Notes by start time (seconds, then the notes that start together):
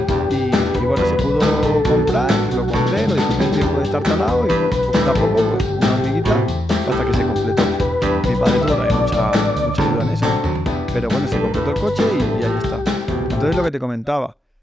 Already playing: G4
0.08 E1 E2 B3 D4 E4 G4, kick, closed hi-hat, tambourine
0.30 G1, closed hi-hat, tambourine
0.52 E1 B3 D4 E4 G4, snare, clap, closed hi-hat, tambourine
0.64 snare
0.74 E1 B4, kick, closed hi-hat
0.96 E2 G2 B3 D4 E4 F#4, kick, closed hi-hat, tambourine
1.19 B1 B4, kick, closed hi-hat, tambourine
1.40 D2 A2 B3 D4 E4 G4, snare, clap, closed hi-hat, tambourine
1.53 B4, snare
1.63 A#1 G2 A4, kick, closed hi-hat, tambourine
1.84 B1 B2 B3 D4 F#4 A4, kick, closed hi-hat, tambourine
2.07 B1 F#4, kick, closed hi-hat, tambourine
2.29 A1 B3 D4 F#4 A4, snare, clap, closed hi-hat, tambourine
2.41 snare
2.51 B1, closed hi-hat, tambourine
2.73 B2 B3 D4 F#4 A4, kick, snare
2.86 snare
2.95 F#1, snare, tambourine
3.07 snare
3.17 B3 D4 F#4 A4, snare, clap, tambourine
3.29 B1, snare
3.39 D2 A2 G4, snare, tambourine
3.50 D#2, snare
3.60 E2 B3 D4 E4 G4, kick, closed hi-hat, tambourine
3.83 G2, closed hi-hat, tambourine
3.94 A4
4.02 E2 E4 G4, clap, closed hi-hat, tambourine
4.06 B3 D4 F#4, snare
4.19 G4
4.28 E2 B4, kick, closed hi-hat, tambourine
4.49 G2 E3 B3 D4 E4 G4, kick, closed hi-hat
4.72 B1 B4, kick, closed hi-hat, tambourine
4.83 closed hi-hat
4.93 D2 A2 B3 D4 E4 G4, snare, clap, closed hi-hat, tambourine
5.05 snare, closed hi-hat
5.15 A1 G2 A3 C4 E4 G4 A4, kick, closed hi-hat, tambourine
5.37 A1 A2, closed hi-hat, tambourine
5.53 F#4
5.60 G1 G4, kick, closed hi-hat, tambourine
5.81 A1 A3 C4 E4 G4, snare, clap, closed hi-hat, tambourine
5.94 snare
6.03 A1, closed hi-hat, tambourine
6.24 A2 B2 A3 C4 E4 G4, kick, closed hi-hat, tambourine
6.48 E2, closed hi-hat, tambourine
6.69 A3 C4 E4 G4, snare, clap, closed hi-hat, tambourine
6.81 F#4, snare, closed hi-hat
6.91 C2 A2 G4, closed hi-hat, tambourine
7.13 E1 E2 B3 D4 E4 G4, kick, closed hi-hat, tambourine
7.35 G1, closed hi-hat, tambourine
7.57 E1 B3 D4 E4 G4, snare, clap, closed hi-hat, tambourine
7.70 snare
7.80 E1 B4, kick, closed hi-hat, tambourine
8.02 E2 G2 B3 D4 E4 G4, kick, closed hi-hat, tambourine
8.24 B1 B4, kick, closed hi-hat, tambourine
8.34 closed hi-hat
8.45 D2 A2 B3 D4 E4 G4, snare, clap, closed hi-hat, tambourine
8.57 E5, snare
8.67 A#1 G2 D5, kick, closed hi-hat, tambourine
8.89 B1 B2 B3 D4 F#4 A4, kick, closed hi-hat, tambourine
9.12 B1 D5, kick, closed hi-hat, tambourine
9.33 A1 B3 D4 F#4 A4, snare, clap, closed hi-hat, tambourine
9.55 D2, closed hi-hat, tambourine
9.77 E2 D3 C4 D4 F#4 A4, kick, snare
9.99 A1, high tom, tambourine
10.22 C4 D4 F#4 A4, clap, mid tom, tambourine
10.43 D#2 F#2, floor tom, tambourine
10.55 floor tom
10.65 E1 E2 B3 D4 E4 G4, kick, closed hi-hat, tambourine
10.88 B1, kick, closed hi-hat, tambourine
11.09 G1 B3 D4 E4 G4, snare, clap, closed hi-hat, tambourine
11.31 B1 G2 B3 D4 E4 G4 A4, kick, closed hi-hat
11.46 A#4
11.53 E1 A2 B3 D4 E4 G4 B4, kick, closed hi-hat, tambourine
11.76 G1, kick, closed hi-hat, tambourine
11.87 closed hi-hat
11.97 B2 B3 D4 E4 G4, snare, clap, closed hi-hat, tambourine
12.10 snare, closed hi-hat
12.19 A1 G2 A3 C4 E4 F#4 A4, kick, closed hi-hat, tambourine
12.25 G4
12.42 A1 A2 G4, closed hi-hat, tambourine
12.64 C2, kick, closed hi-hat, tambourine
12.86 A3 C4 E4 G4, snare, clap, closed hi-hat, tambourine
12.98 snare
13.08 E2 B2 A3 C4 E4 G4, kick, closed hi-hat
13.19 C2
13.30 A1 A3 C4 E4 G4, kick, closed hi-hat
13.52 C2 A5, kick, closed hi-hat, tambourine
13.64 closed hi-hat